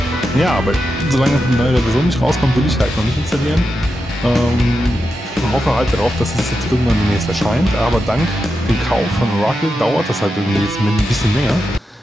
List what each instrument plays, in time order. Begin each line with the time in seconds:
Already playing: fingered electric bass E1
0.00 distorted electric guitar E2 B2 E3, lead electric guitar A4
0.12 lead electric guitar B4
0.23 fingered electric bass E1, distorted electric guitar E2 B2, lead electric guitar A4, snare, ride
0.35 lead electric guitar E4
0.48 fingered electric bass E1, distorted electric guitar E2 B2, lead electric guitar G4, ride
0.74 fingered electric bass E1, distorted electric guitar E2 B2 E3, lead electric guitar B4, kick, ride
0.99 fingered electric bass E1, distorted electric guitar E2 B2, ride
1.26 fingered electric bass E1, distorted electric guitar E2 B2, snare, ride
1.51 fingered electric bass E1, distorted electric guitar E2 B2, ride
1.76 fingered electric bass E1, distorted electric guitar E2 B2 E3, kick, snare
2.03 fingered electric bass C2, distorted electric guitar E2 B2, high tom
2.28 fingered electric bass B1, distorted electric guitar B2 F#3 B3, mid tom
2.43 mid tom
2.54 fingered electric bass D2, distorted electric guitar B2 F#3, floor tom
2.69 floor tom
2.80 fingered electric bass E1, distorted electric guitar E2, kick, crash
3.06 fingered electric bass E1, distorted electric guitar E2, crash
3.32 fingered electric bass E1, distorted electric guitar E2, snare, crash
3.57 fingered electric bass A1, distorted electric guitar A2, kick, crash
3.83 fingered electric bass E1, distorted electric guitar E2, kick, crash
4.09 fingered electric bass G1, distorted electric guitar G2, crash
4.34 fingered electric bass E1, distorted electric guitar E2, snare, crash
4.59 fingered electric bass B1, distorted electric guitar B2, kick, crash
4.85 fingered electric bass E1, distorted electric guitar E2, kick, crash
5.11 crash
5.25 snare
5.36 fingered electric bass C2, distorted electric guitar C3, snare, crash
5.62 snare, crash
5.87 fingered electric bass E1, distorted electric guitar E2, kick, crash
6.13 fingered electric bass E1, distorted electric guitar E2, crash
6.38 fingered electric bass B1, distorted electric guitar B2, snare, crash
6.64 fingered electric bass E1, distorted electric guitar E2, crash
6.90 fingered electric bass E1, distorted electric guitar E2, kick, crash
7.15 fingered electric bass E1, distorted electric guitar E2, crash
7.29 snare
7.41 fingered electric bass E1, distorted electric guitar E2, snare, crash
7.67 fingered electric bass A1, distorted electric guitar A2, kick, snare, crash
7.93 fingered electric bass E1, distorted electric guitar E2, kick, crash
8.18 fingered electric bass G1, distorted electric guitar G2, crash
8.44 fingered electric bass E1, distorted electric guitar E2, snare, crash
8.69 fingered electric bass B1, distorted electric guitar B2, kick, crash
8.95 distorted electric guitar G2
9.47 distorted electric guitar D3
9.97 distorted electric guitar F#2
10.49 distorted electric guitar E3
10.99 fingered electric bass G1, distorted electric guitar G2 D3 G3, kick, crash
11.24 fingered electric bass G1, distorted electric guitar G2 D3 G3, crash
11.48 fingered electric bass G1, distorted electric guitar G2 D3 G3, snare, crash
11.74 fingered electric bass G1, distorted electric guitar G2, crash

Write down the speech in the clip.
naja, aber solange die neue Version nicht rauskommt, will ich halt noch nicht installieren. Ähm, und hoffe halt darauf, dass es jetzt irgendwann demnächst erscheint. Aber dank dem Kauf von Oracle dauert das halt irgendwie jetzt ein bisschen länger.